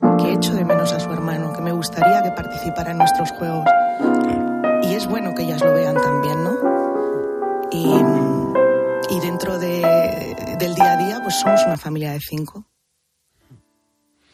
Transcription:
0.02 4.01 A#2 medium
0.02 4.02 F3 soft
0.02 4.02 A3 soft
0.02 4.02 D4 medium
0.69 1.99 D5 medium
2.02 2.98 F5 medium
3.00 3.70 G5 medium
3.66 4.62 F5 medium
3.99 7.89 C#3 soft
3.99 7.90 B3 soft
3.99 7.90 D#4 soft
4.04 6.62 F4 medium
4.64 5.59 D#5 medium
5.61 5.69 C#5 medium
5.96 6.45 B4 medium
6.47 7.14 B4 soft
6.62 7.90 C#4 soft
6.62 7.91 F4 soft
6.62 7.40 G4 soft
6.95 7.71 G#4 soft
7.42 8.10 G4 soft
7.84 11.75 C3 medium
7.84 11.75 G3 soft
7.91 11.75 B2 soft
7.91 11.75 E4 medium
8.55 9.80 C5 medium
9.83 10.85 E5 medium
10.80 11.43 G5 medium
11.46 11.75 E5 medium

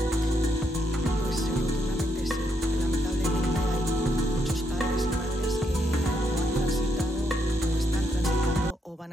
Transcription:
0.00 1.08 C4 medium
0.00 1.06 F#4 medium
0.00 1.08 B4 medium
0.12 0.55 A1 loud
0.12 0.42 E4 medium
0.12 darbuka tek medium
0.12 cabasa medium
0.31 cabasa soft
0.44 0.74 D4 medium
0.44 cabasa soft
0.62 1.01 A1 medium
0.62 kick loud
0.62 cabasa soft
0.74 1.05 E3 medium
0.74 cabasa medium
0.93 darbuka ka soft
0.93 darbuka tek medium
0.93 cabasa soft
1.04 1.49 G1 medium
1.04 1.36 A3 medium
1.04 3.21 B3 medium
1.04 3.22 F#4 medium
1.04 kick loud
1.04 cabasa soft
1.08 3.23 A4 medium
1.25 cabasa soft
1.37 1.67 E4 medium
1.37 cabasa medium
1.55 1.95 D1 medium
1.55 darbuka dum medium
1.55 cabasa soft
1.68 1.98 D4 medium
1.68 cabasa soft
1.99 2.17 E4 medium
1.99 kick medium
1.99 cabasa medium
2.18 2.58 G1 medium
2.18 cabasa soft
2.31 2.42 B3 medium
2.31 cross-stick medium
2.31 cabasa soft
2.49 darbuka ka medium
2.49 cabasa soft
2.62 3.05 G1 loud
2.62 2.92 E4 medium
2.62 darbuka tek medium
2.62 cabasa medium
2.81 cabasa soft
2.93 3.23 D4 medium
2.93 cabasa soft
3.12 3.51 G1 medium
3.12 cabasa soft
3.24 3.55 E3 loud
3.24 3.52 B3 medium
3.24 3.53 F#4 medium
3.24 3.53 A4 medium
3.24 cabasa medium
3.43 darbuka ka soft
3.43 darbuka tek medium
3.43 cabasa soft
3.54 3.99 G1 medium
3.54 3.86 A3 medium
3.54 3.85 B3 medium
3.54 3.86 F#4 medium
3.54 3.86 A4 medium
3.54 kick loud
3.54 cabasa soft
3.75 cabasa soft
3.87 4.17 E4 medium
3.87 cabasa medium
4.05 4.45 D1 loud
4.05 darbuka ka soft
4.05 darbuka tek soft
4.05 darbuka dum loud
4.05 cabasa soft
4.18 4.48 D4 medium
4.18 cabasa soft
4.37 darbuka dum medium
4.49 4.67 E4 medium
4.49 kick loud
4.49 cabasa medium
4.68 5.08 G1 medium
4.68 cabasa soft
4.78 6.02 B3 medium
4.78 4.92 B3 medium
4.78 6.03 F#4 medium
4.78 cross-stick medium
4.78 cabasa soft
4.83 6.04 A4 medium
4.99 cabasa soft
5.12 5.55 G1 loud
5.12 5.29 B3 medium
5.12 kick medium
5.12 darbuka tek medium
5.12 cabasa medium
5.31 cabasa soft
5.43 5.54 A4 medium
5.43 cabasa soft
5.62 6.01 D2 medium
5.62 kick loud
5.62 cabasa soft
5.75 5.92 G3 medium
5.75 cabasa medium
5.93 6.05 D4 medium
5.93 darbuka ka soft
5.93 darbuka tek medium
5.93 cabasa soft
6.04 6.49 A1 medium
6.04 6.36 A3 medium
6.04 8.21 C4 medium
6.04 8.22 F#4 medium
6.04 kick loud
6.04 cabasa soft
6.08 8.23 B4 medium
6.25 cabasa soft
6.37 6.67 E4 medium
6.37 cabasa medium
6.55 6.95 E1 loud
6.55 darbuka dum medium
6.55 cabasa soft
6.68 6.98 D4 medium
6.68 cabasa soft
6.99 7.17 E4 medium
6.99 kick medium
6.99 cabasa medium
7.18 7.57 A1 medium
7.18 cabasa soft
7.31 7.41 C4 medium
7.31 cross-stick medium
7.31 cabasa soft
7.49 darbuka ka soft
7.49 cabasa soft
7.62 8.05 A1 loud
7.62 7.92 E4 medium
7.62 darbuka tek medium
7.62 cabasa medium
7.81 cabasa soft
7.93 8.23 D4 medium
7.93 cabasa soft
8.12 8.51 A1 loud
8.12 cabasa soft
8.24 8.55 E3 loud
8.24 8.52 C4 medium
8.24 8.53 F#4 medium
8.24 8.54 B4 medium
8.24 cabasa medium
8.43 darbuka ka soft
8.43 darbuka tek medium
8.43 cabasa soft
8.55 8.71 A1 medium
8.55 8.71 A3 medium
8.55 8.71 C4 medium
8.55 8.71 F#4 medium
8.55 8.71 B4 medium
8.55 kick loud
8.55 cabasa soft

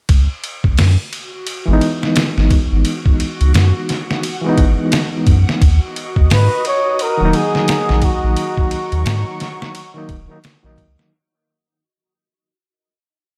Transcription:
0.09 0.28 C#2 medium
0.09 11.15 F#4 medium
0.09 kick loud
0.09 ride medium
0.44 ride medium
0.64 0.77 C#2 medium
0.64 kick medium
0.78 0.97 F#2 medium
0.78 snare loud
0.78 open hi-hat medium
1.13 ride medium
1.47 ride medium
1.66 1.80 G#1 medium
1.66 4.38 E3 medium
1.66 4.39 G#3 medium
1.71 4.40 B3 medium
1.71 4.42 D#4 medium
1.81 ride medium
2.03 snare soft
2.16 snare loud
2.16 ride medium
2.37 2.50 G#1 loud
2.37 snare soft
2.50 kick medium
2.50 ride medium
2.72 2.84 G#1 medium
2.85 ride medium
3.06 kick medium
3.20 ride medium
3.41 3.53 C#2 medium
3.41 ride soft
3.54 3.73 F#2 loud
3.54 snare loud
3.54 ride medium
3.89 snare soft
3.89 ride medium
4.11 snare soft
4.23 ride medium
4.41 5.58 E3 medium
4.41 5.60 G#3 medium
4.46 5.61 B3 medium
4.46 5.62 D#4 medium
4.58 4.76 G#1 loud
4.58 kick medium
4.58 ride medium
4.92 snare loud
4.92 ride medium
5.27 5.45 F#2 loud
5.27 kick medium
5.27 ride medium
5.49 snare medium
5.61 5.80 D#2 medium
5.61 11.09 D#5 medium
5.61 11.09 F#5 medium
5.61 11.09 A#5 medium
5.61 8.34 D#6 medium
5.61 kick loud
5.61 ride medium
5.96 ride medium
6.16 6.29 D#2 medium
6.16 kick medium
6.30 6.49 G#2 loud
6.30 6.64 B4 loud
6.30 snare loud
6.30 open hi-hat medium
6.65 7.04 C#5 loud
6.65 ride medium
6.99 7.38 A#4 loud
6.99 ride medium
7.17 7.33 D#1 medium
7.17 9.90 D#3 medium
7.17 9.91 F#3 medium
7.23 9.92 A#3 medium
7.23 9.93 D#4 loud
7.33 8.06 G#4 loud
7.33 ride medium
7.55 snare soft
7.68 snare loud
7.68 ride medium
7.89 8.01 A#1 loud
7.89 snare soft
8.02 9.42 F#4 medium
8.02 kick medium
8.02 ride medium
8.24 8.36 A#1 medium
8.36 11.10 C#6 medium
8.36 ride medium
8.57 kick loud
8.71 ride medium
8.92 9.05 D#2 medium
8.92 ride soft
9.06 9.24 G#2 loud
9.06 snare loud
9.06 ride medium
9.40 snare soft
9.40 ride medium
9.62 snare soft
9.75 ride medium
9.94 10.25 D#3 medium
9.94 10.26 F#3 medium
9.94 10.27 A#3 medium
9.94 10.27 D#4 medium
10.09 10.28 D#1 loud
10.09 kick loud
10.09 ride medium
10.28 10.36 D#3 medium
10.28 10.37 F#3 medium
10.28 10.38 A#3 medium
10.28 10.38 D#4 medium
10.44 snare loud
10.44 ride medium
10.63 10.77 A#1 medium
10.63 11.10 D#3 loud
10.63 11.11 F#3 medium
10.63 11.12 A#3 medium
10.63 11.12 D#4 loud
10.78 10.97 C#2 medium
10.78 kick medium
10.78 ride medium
10.99 snare medium

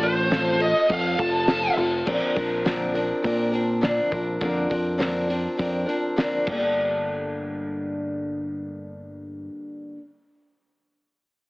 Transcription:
0.00 0.72 A1 loud
0.00 0.29 C4 medium
0.00 0.30 F4 medium
0.00 0.30 A4 medium
0.00 0.63 C5 medium
0.00 crash medium
0.29 0.59 F3 medium
0.29 0.60 C4 medium
0.29 0.59 F4 medium
0.29 0.58 A4 medium
0.29 snare loud
0.29 crash medium
0.59 0.88 C4 soft
0.59 0.89 F4 soft
0.59 0.89 A4 medium
0.59 0.91 D#5 medium
0.59 crash medium
0.88 1.15 F2 loud
0.88 1.18 F3 medium
0.88 1.18 C4 medium
0.88 1.18 F4 medium
0.88 1.17 A4 medium
0.88 kick loud
0.88 crash medium
0.92 1.18 F5 loud
1.18 1.47 C4 medium
1.18 1.48 F4 medium
1.18 1.48 A4 medium
1.18 1.74 A5 loud
1.18 kick medium
1.18 crash medium
1.48 1.77 F3 medium
1.48 1.77 C4 medium
1.48 1.77 F4 medium
1.48 1.75 A4 medium
1.48 snare loud
1.48 crash medium
1.76 2.02 F1 medium
1.76 2.06 C4 medium
1.76 2.07 F4 medium
1.76 2.06 A4 medium
1.76 crash medium
2.06 2.19 A#1 medium
2.06 2.35 A#2 medium
2.06 2.36 D3 medium
2.06 2.36 F3 medium
2.06 2.36 C4 loud
2.06 2.35 D4 medium
2.06 2.34 A#4 loud
2.06 kick loud
2.06 crash medium
2.35 3.11 A#1 medium
2.35 2.64 F3 soft
2.35 2.65 C4 medium
2.35 2.65 D4 medium
2.35 2.65 A#4 medium
2.35 kick medium
2.35 open hi-hat soft
2.64 2.94 A#2 medium
2.64 2.94 D3 medium
2.64 2.94 F3 medium
2.64 2.95 C4 medium
2.64 2.94 D4 medium
2.64 2.93 A#4 medium
2.64 snare loud
2.64 open hi-hat medium
2.94 3.21 F3 soft
2.94 3.23 C4 soft
2.94 3.24 D4 soft
2.94 3.23 A#4 soft
2.94 open hi-hat soft
3.22 3.99 A#2 medium
3.22 3.52 F3 medium
3.22 3.53 C4 medium
3.22 3.52 D4 medium
3.22 3.51 A#4 medium
3.22 kick medium
3.22 open hi-hat medium
3.52 3.81 F3 soft
3.52 3.82 C4 medium
3.52 3.82 D4 medium
3.52 3.82 A#4 medium
3.52 open hi-hat soft
3.81 4.11 A#2 medium
3.81 4.11 D3 medium
3.81 4.11 F3 medium
3.81 4.12 C4 medium
3.81 4.11 D4 medium
3.81 4.10 A#4 medium
3.81 snare loud
3.81 open hi-hat medium
4.11 4.37 A#1 medium
4.11 4.40 F3 soft
4.11 4.41 C4 medium
4.11 4.41 D4 medium
4.11 4.41 A#4 medium
4.11 kick medium
4.11 open hi-hat soft
4.41 4.66 F2 medium
4.41 4.70 A#2 medium
4.41 4.70 D3 medium
4.41 4.71 F3 medium
4.41 4.70 C4 medium
4.41 4.70 D4 medium
4.41 4.68 A#4 medium
4.41 kick loud
4.41 open hi-hat medium
4.70 5.46 F2 medium
4.70 4.97 F3 soft
4.70 4.97 C4 medium
4.70 4.98 D4 medium
4.70 4.98 A#4 medium
4.70 kick medium
4.70 open hi-hat soft
4.98 5.28 A#2 medium
4.98 5.28 D3 medium
4.98 5.29 F3 medium
4.98 5.29 C4 medium
4.98 5.28 D4 medium
4.98 5.26 A#4 medium
4.98 snare medium
4.98 open hi-hat medium
5.28 5.56 F3 soft
5.28 5.57 C4 medium
5.28 5.58 D4 soft
5.28 5.58 A#4 soft
5.28 open hi-hat soft
5.57 5.84 F2 medium
5.57 5.88 F3 medium
5.57 5.87 C4 medium
5.57 5.86 D4 medium
5.57 5.85 A#4 medium
5.57 kick medium
5.57 open hi-hat medium
5.86 6.16 F3 soft
5.86 6.17 C4 soft
5.86 6.16 D4 medium
5.86 6.17 A#4 medium
5.86 open hi-hat soft
6.16 6.44 A#2 medium
6.16 6.46 D3 medium
6.16 6.47 F3 medium
6.16 6.48 C4 medium
6.16 6.48 D4 medium
6.16 6.48 A#4 medium
6.16 snare medium
6.16 open hi-hat medium
6.45 9.48 G1 medium
6.45 9.95 G2 medium
6.45 9.97 D3 medium
6.45 9.98 G3 medium
6.45 kick medium
6.45 crash medium
6.49 9.99 A#3 medium
6.49 10.01 D4 medium
6.49 10.02 A4 medium

